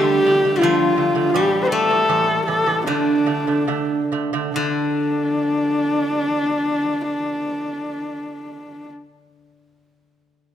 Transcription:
0.00 0.20 D3 loud
0.00 0.55 G3 medium
0.00 0.20 A3 medium
0.00 1.72 A3 medium
0.00 0.60 G4 loud
0.26 0.41 D3 medium
0.26 0.41 A3 medium
0.44 0.59 D3 medium
0.44 0.59 A3 medium
0.56 1.34 G3 medium
0.56 1.31 F4 medium
0.61 0.90 D3 loud
0.61 1.39 F3 medium
0.61 0.91 A3 loud
0.97 1.12 D3 medium
0.97 1.12 A3 medium
1.15 1.30 D3 medium
1.15 1.30 A3 medium
1.30 1.65 G4 loud
1.34 1.64 A2 medium
1.34 1.64 E3 medium
1.34 2.92 G3 medium
1.63 1.70 C5 medium
1.68 1.86 A2 medium
1.68 1.87 E3 medium
1.68 5.05 A3 medium
1.68 2.46 A4 medium
1.90 2.05 A2 medium
1.90 2.06 E3 medium
2.09 2.40 A2 medium
2.09 2.40 E3 loud
2.46 2.63 A2 medium
2.46 2.63 E3 medium
2.46 2.84 A4 medium
2.66 2.83 A2 medium
2.66 2.83 E3 medium
2.86 3.19 D3 medium
2.86 4.55 D3 medium
2.86 3.19 A3 loud
2.86 4.08 D4 medium
3.26 3.43 D3 medium
3.26 3.44 A3 medium
3.47 3.64 D3 medium
3.47 3.65 A3 medium
3.68 4.02 D3 medium
3.68 4.03 A3 medium
4.12 4.29 D3 medium
4.12 4.30 A3 medium
4.33 4.51 D3 medium
4.33 4.51 A3 loud
4.54 9.02 D3 medium
4.54 9.04 D3 medium
4.54 9.05 A3 medium
4.54 8.90 D4 medium

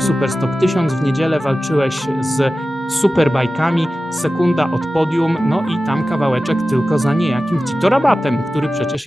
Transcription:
0.00 0.32 C3 medium
0.00 0.85 C3 medium
0.00 0.85 G3 medium
0.00 0.60 G3 soft
0.00 0.31 C4 soft
0.00 0.84 E4 medium
0.31 0.88 C3 soft
0.31 0.89 E4 medium
0.61 0.93 G3 soft
0.88 3.18 C3 soft
0.88 3.11 D3 medium
0.88 3.11 E3 medium
0.88 3.11 C4 medium
0.88 1.40 G4 medium
1.40 1.46 A4 soft
1.46 3.18 G3 soft
1.46 1.98 G4 medium
1.98 2.58 A4 medium
1.98 2.02 C5 medium
2.02 4.26 C4 soft
2.58 3.67 A#4 medium
3.15 5.41 A#2 soft
3.15 5.35 A#2 medium
3.15 5.35 F3 medium
3.15 5.35 C4 medium
3.67 3.71 C5 medium
3.71 5.41 F3 soft
3.71 3.77 A#4 medium
3.77 3.85 C5 medium
3.85 4.18 A#4 medium
4.18 4.26 D5 soft
4.26 7.26 C4 soft
4.26 4.82 C5 medium
4.82 5.36 A#4 medium
5.36 7.58 A2 soft
5.36 7.52 F3 medium
5.36 7.52 A3 medium
5.36 5.51 A4 medium
5.40 7.52 A2 medium
5.40 8.95 D4 medium
5.51 5.65 A4 medium
5.51 5.55 A#4 soft
5.65 5.73 G4 medium
5.65 5.68 C5 medium
5.73 5.91 A4 medium
5.91 7.58 F3 soft
5.91 6.43 C5 medium
6.43 6.47 D5 medium
6.47 8.95 A3 soft
6.47 7.02 C5 medium
7.02 7.53 D5 medium
7.53 8.95 C3 soft
7.53 8.95 C3 medium
7.53 8.95 G3 medium
7.53 8.03 A#4 medium
8.03 8.63 A4 medium
8.03 8.06 C5 medium
8.07 8.95 G3 soft
8.62 8.95 D4 soft
8.62 8.95 G4 medium

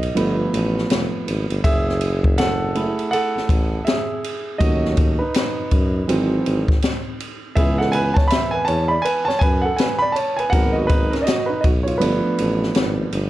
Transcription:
0.00 0.35 D#5 medium
0.00 ride medium
0.15 0.46 G1 loud
0.15 1.60 F3 medium
0.15 1.60 A3 medium
0.15 1.60 B3 medium
0.15 ride medium
0.53 0.83 A1 loud
0.53 ride medium
0.78 snare soft
0.90 1.09 F1 medium
0.90 snare loud
0.90 hi-hat pedal soft
0.90 ride medium
1.27 1.46 G#1 medium
1.27 ride medium
1.50 1.61 G1 medium
1.50 ride soft
1.64 2.94 F#1 loud
1.64 2.35 G#4 medium
1.64 2.40 E5 loud
1.64 kick loud
1.64 ride medium
1.89 snare soft
2.01 ride medium
2.24 kick medium
2.38 3.09 A4 medium
2.38 3.10 F#5 loud
2.38 snare loud
2.38 hi-hat pedal medium
2.38 ride medium
2.75 3.82 A3 medium
2.75 3.83 E4 medium
2.75 3.82 G#4 medium
2.75 ride medium
2.99 ride soft
3.11 3.83 A4 medium
3.11 3.82 F#5 medium
3.11 ride medium
3.35 3.41 A1 soft
3.35 snare soft
3.49 3.80 A1 medium
3.49 kick loud
3.49 ride medium
3.85 4.57 G#4 medium
3.85 4.62 E5 medium
3.85 snare loud
3.85 hi-hat pedal soft
3.85 ride medium
4.24 ride medium
4.58 5.22 D#2 loud
4.58 5.12 F#3 medium
4.58 5.13 A3 medium
4.58 5.13 C#4 medium
4.58 5.17 F#4 medium
4.58 5.21 D#5 medium
4.58 kick loud
4.58 ride medium
4.85 snare soft
4.97 kick loud
4.97 ride medium
5.19 7.16 D#4 medium
5.19 7.15 B4 medium
5.34 snare loud
5.34 hi-hat pedal medium
5.34 ride medium
5.57 5.63 F#2 soft
5.71 6.02 F#2 medium
5.71 kick medium
5.71 ride medium
6.08 6.39 G#1 loud
6.08 6.61 E3 medium
6.08 6.61 F#3 medium
6.08 6.61 C4 medium
6.08 ride medium
6.46 6.76 G#1 medium
6.46 ride medium
6.68 kick loud
6.68 snare soft
6.82 snare loud
6.82 hi-hat pedal soft
6.82 ride medium
7.20 ride medium
7.55 8.18 C#2 loud
7.55 10.49 E3 medium
7.55 10.49 G#3 medium
7.55 10.49 B3 medium
7.55 7.79 G#4 medium
7.55 7.80 E5 loud
7.55 kick loud
7.55 ride medium
7.78 7.93 A4 medium
7.78 7.92 F#5 medium
7.78 snare soft
7.92 8.16 B4 medium
7.92 8.14 G#5 loud
7.92 ride medium
8.14 8.30 C#5 medium
8.14 8.30 A5 medium
8.14 kick medium
8.14 snare soft
8.28 8.52 E5 medium
8.28 8.51 B5 loud
8.28 hi-hat pedal medium
8.28 ride medium
8.32 snare loud
8.51 8.59 E2 soft
8.51 8.67 B4 medium
8.51 8.65 G#5 medium
8.65 8.98 E2 medium
8.65 8.89 C#5 medium
8.65 8.88 A5 loud
8.65 ride medium
8.88 9.04 D5 medium
8.88 9.04 B5 medium
9.02 9.26 B4 medium
9.02 9.25 G#5 loud
9.02 ride medium
9.25 9.33 F#2 soft
9.25 9.41 C#5 medium
9.25 9.39 A5 loud
9.29 snare soft
9.39 9.72 F#2 medium
9.39 9.64 B4 medium
9.39 9.62 G#5 loud
9.39 kick loud
9.39 ride medium
9.62 9.78 A4 medium
9.62 9.78 F#5 medium
9.77 10.01 B4 medium
9.77 9.99 G#5 medium
9.77 snare loud
9.77 hi-hat pedal soft
9.77 ride medium
9.99 10.15 D5 medium
9.99 10.15 B5 loud
10.12 10.37 C#5 medium
10.12 10.38 A5 medium
10.12 ride medium
10.37 10.52 B4 medium
10.37 10.52 G#5 medium
10.37 ride soft
10.50 11.14 G#1 loud
10.50 11.05 F#3 medium
10.50 11.05 A#3 medium
10.50 11.06 B3 medium
10.50 10.74 A#4 medium
10.50 10.75 F#5 loud
10.50 kick loud
10.50 ride medium
10.73 10.89 F#4 medium
10.73 10.89 D#5 medium
10.87 11.12 D#4 medium
10.87 11.12 B4 medium
10.87 kick loud
10.87 ride medium
11.10 11.23 C#4 medium
11.10 11.22 A#4 medium
11.10 ride soft
11.14 snare soft
11.21 11.26 D5 medium
11.21 11.47 D#5 medium
11.27 11.48 F#4 medium
11.27 snare loud
11.27 hi-hat pedal medium
11.27 ride medium
11.46 11.55 B1 soft
11.46 11.63 D#4 medium
11.46 11.63 B4 medium
11.61 11.95 B1 medium
11.61 11.69 F#4 medium
11.61 11.66 D#5 medium
11.61 kick medium
11.61 ride medium
11.83 12.00 F4 medium
11.83 12.00 C#5 medium
11.87 ride soft
11.98 12.20 G1 loud
11.98 13.29 F3 medium
11.98 13.29 A3 medium
11.98 13.29 B3 medium
11.98 13.08 D4 medium
11.98 13.07 B4 medium
11.98 ride medium
12.24 12.30 A1 soft
12.38 12.69 A1 medium
12.38 ride medium
12.63 snare soft
12.75 13.06 G#1 medium
12.75 snare loud
12.75 hi-hat pedal soft
12.75 ride medium
13.12 13.29 G1 loud
13.12 ride medium

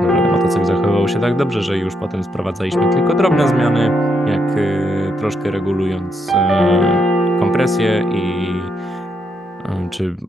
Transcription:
0.00 2.67 F3 medium
0.00 2.70 A#3 medium
0.09 2.73 G4 medium
2.71 3.35 F3 medium
2.71 3.37 A#3 medium
2.77 3.38 G4 medium
3.31 6.63 D3 medium
3.37 6.66 C4 medium
3.42 6.69 F4 medium
6.28 6.48 G5 medium
6.49 6.69 D5 medium
6.59 9.68 F3 medium
6.70 9.80 A#3 medium
6.81 9.91 G4 medium

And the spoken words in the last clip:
naprawdę motocykl zachowywał się tak dobrze, że już potem sprowadzaliśmy tylko drobne zmiany, jak e, troszkę regulując kompresję i czy